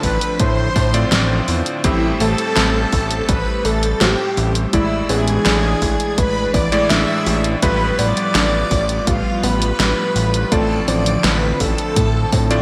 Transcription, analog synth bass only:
0.04 0.18 A1 loud
0.40 0.69 A2 medium
0.76 1.05 A2 loud
1.12 1.41 A1 loud
1.48 1.63 E2 medium
1.84 2.14 A1 loud
2.21 2.35 A1 medium
2.57 2.86 A1 medium
2.93 3.22 A1 loud
3.29 3.44 A1 medium
3.65 3.94 A1 loud
4.01 4.16 A1 loud
4.37 4.67 A1 medium
4.73 5.03 A1 medium
5.10 5.39 A1 loud
5.46 5.75 A1 loud
5.82 5.97 A1 loud
6.18 6.47 A1 medium
6.54 6.69 A1 medium
6.91 7.05 A1 medium
7.27 7.56 A1 medium
7.63 7.92 A1 loud
7.99 8.14 A1 medium
8.35 8.64 A1 medium
8.71 9.00 A1 loud
9.07 9.22 A1 medium
9.43 9.73 A1 loud
9.79 9.94 A1 loud
10.16 10.45 A1 medium
10.52 10.81 A1 medium
10.88 11.17 A1 loud
11.24 11.53 A1 loud
11.60 11.75 A1 loud
11.96 12.26 A2 medium
12.33 12.61 A2 loud

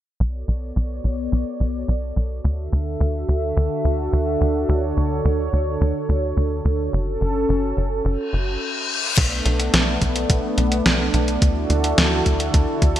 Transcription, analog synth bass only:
0.20 0.44 B1 loud
0.48 0.72 B1 medium
0.76 1.00 B1 medium
1.04 1.28 B1 medium
1.32 1.44 B1 medium
1.60 1.85 B1 medium
1.88 2.13 B1 medium
2.16 2.41 B1 medium
2.44 2.69 D2 medium
2.73 2.97 D2 medium
3.01 3.25 D2 medium
3.29 3.53 D2 medium
3.57 3.69 D2 medium
3.85 4.09 D2 medium
4.13 4.37 D2 medium
4.41 4.65 D2 medium
4.69 4.93 D2 loud
4.97 5.21 D2 medium
5.25 5.49 D2 medium
5.53 5.77 D2 medium
5.81 5.93 D2 medium
6.09 6.33 D2 medium
6.37 6.61 D2 medium
6.65 6.89 D2 medium
6.93 7.17 F#1 loud
7.21 7.45 F#1 medium
7.49 7.73 F#1 medium
7.77 8.01 F#1 medium
8.05 8.17 F#1 loud
8.33 8.57 F#1 medium
9.18 9.42 B1 loud
9.46 9.70 B1 medium
9.74 9.98 B1 medium
10.02 10.26 B1 medium
10.30 10.42 B1 medium
10.58 10.82 B1 medium
10.86 11.10 B1 medium
11.14 11.38 B1 medium
11.42 11.66 D2 medium
11.70 11.94 D2 medium
11.98 12.22 D2 loud
12.26 12.50 D2 medium
12.54 12.66 D2 loud
12.82 12.99 D2 medium

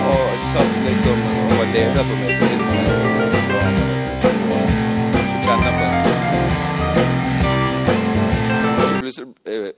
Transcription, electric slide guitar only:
0.00 0.42 C5 medium
2.29 2.42 G4 medium
2.44 2.57 D#4 medium
2.59 2.72 G4 medium
2.73 2.87 D#4 medium
2.89 3.02 A#4 medium
3.05 3.17 G4 medium
3.19 3.33 A#4 medium
3.34 3.47 G4 medium
3.50 3.63 C5 medium
3.65 4.08 A#4 medium
5.17 5.44 G5 medium
5.47 5.60 C6 medium
5.62 5.75 G5 medium
5.78 5.91 F#5 medium
5.92 6.05 F5 medium
6.08 6.21 D#5 medium
6.22 6.45 F5 medium
7.89 8.46 C5 medium
8.50 8.63 C5 medium
8.64 8.78 A4 medium
8.80 8.93 A4 medium
8.95 9.01 G4 medium

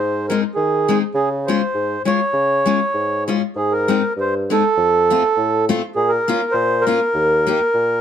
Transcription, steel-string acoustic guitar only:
0.30 0.42 G#3 medium
0.30 0.42 C4 medium
0.30 0.43 D#4 medium
0.89 1.01 G#3 medium
0.89 1.01 C4 soft
0.89 1.02 D#4 medium
1.48 1.60 G#3 medium
1.48 1.61 C#4 soft
1.48 1.61 F4 medium
2.05 2.19 G#3 medium
2.05 2.19 C#4 soft
2.05 2.20 F4 medium
2.66 2.79 G#3 soft
2.66 2.80 C#4 soft
2.66 2.80 F4 medium
3.28 3.41 G#3 medium
3.28 3.41 C#4 medium
3.28 3.41 F4 medium
3.88 4.01 G#3 medium
3.88 4.02 C4 soft
3.88 4.02 D#4 soft
4.50 4.62 G#3 medium
4.50 4.62 C4 soft
4.50 4.63 D#4 medium
5.10 5.22 A3 medium
5.10 5.22 C4 medium
5.10 5.22 F4 medium
5.69 5.81 A3 medium
5.69 5.81 C4 medium
5.69 5.81 F4 medium
6.28 6.39 A#3 medium
6.28 6.40 C#4 medium
6.28 6.40 F4 medium
6.87 6.98 A#3 medium
6.87 6.99 C#4 soft
6.87 6.99 F4 medium
7.47 7.58 A#3 medium
7.47 7.59 D#4 medium
7.47 7.59 G4 medium

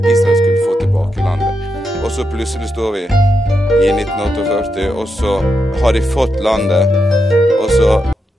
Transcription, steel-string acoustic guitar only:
0.00 0.19 C3 medium
0.00 3.10 G3 soft
0.00 0.60 E4 soft
0.00 0.82 G4 soft
0.00 0.24 A#4 medium
0.23 0.76 C3 medium
0.23 0.81 A#4 loud
0.61 0.79 E4 soft
0.81 1.34 G2 medium
0.81 1.17 F4 medium
1.18 1.38 G4 medium
1.38 1.91 G2 medium
1.38 2.53 G4 loud
1.74 1.85 D4 soft
1.85 2.52 F4 soft
1.94 2.48 G2 medium
2.53 3.06 G2 medium
2.53 3.08 F4 soft
3.09 3.62 G2 medium
3.09 3.49 F5 loud
3.46 3.67 D4 soft
3.46 3.68 D5 medium
3.67 4.20 G2 medium
3.67 3.87 A#4 medium
3.88 4.06 G4 loud
4.07 4.25 F4 medium
4.24 4.77 G2 medium
4.24 4.44 D4 medium
4.45 5.02 F4 medium
4.80 5.17 A2 medium
5.18 5.38 B2 medium
5.38 5.92 C3 medium
5.38 8.13 G3 soft
5.38 6.89 E4 medium
5.38 5.74 A#4 soft
5.38 6.33 C5 soft
5.74 7.29 A#4 soft
5.95 6.49 C3 medium
6.33 6.55 C5 soft
6.53 7.06 C3 medium
6.53 6.74 D5 loud
6.90 7.46 E4 soft
6.90 7.11 D5 medium
7.10 7.64 C3 medium
7.10 7.30 C5 loud
7.30 7.49 A#4 medium
7.47 7.66 E4 soft
7.47 7.69 C5 medium
7.68 8.13 C3 medium
7.68 7.88 A#4 loud
7.88 8.07 G4 medium
8.04 8.13 D4 medium
8.04 8.13 E4 soft

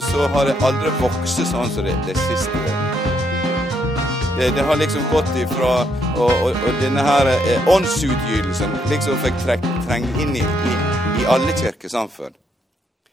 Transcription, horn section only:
0.00 0.32 A#4 loud
0.36 1.35 G#4 medium
2.18 2.41 C5 loud
2.42 2.94 G#4 loud
2.94 3.71 C5 loud
3.72 3.97 A#4 medium
3.98 4.45 A#4 loud
4.50 5.48 G#4 loud
6.29 6.41 C5 loud
6.55 7.03 G#4 loud
7.05 7.83 C5 loud
7.82 7.94 A#4 medium
8.09 8.57 G#4 medium
8.61 9.60 F4 medium
10.42 11.14 G#4 loud
11.19 11.67 C5 loud

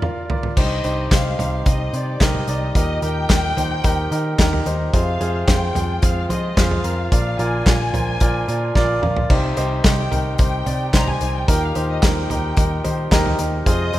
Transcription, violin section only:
0.00 0.31 D5 medium
0.58 1.08 D#5 medium
1.13 1.67 F5 medium
1.68 1.93 D#5 medium
1.95 2.22 D5 medium
2.23 2.76 D#5 medium
2.78 3.02 D#5 medium
3.05 4.63 G5 loud
4.94 5.45 F5 medium
5.49 6.03 G5 medium
6.04 6.30 F5 medium
6.31 6.56 D#5 medium
6.59 7.12 F5 medium
7.13 7.38 F5 medium
7.40 9.03 G#5 medium
9.85 10.36 G5 medium
10.40 10.91 G5 medium
10.95 11.08 A#5 medium
11.09 11.35 G#5 medium
11.35 11.49 G5 medium
11.50 11.62 G5 medium
11.63 11.90 F5 medium
11.90 12.02 D#5 medium
12.04 13.08 G5 medium
13.68 13.99 D#5 medium

